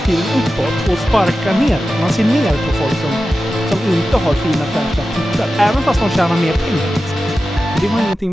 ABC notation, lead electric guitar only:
X:1
M:4/4
L:1/8
Q:1/4=148
K:Am
V:1 name="Lead electric guitar"
z A d c d c2 z | z d3 c A A2- | A4 z4 | z d3 c A A2- |
A4 z a b a |]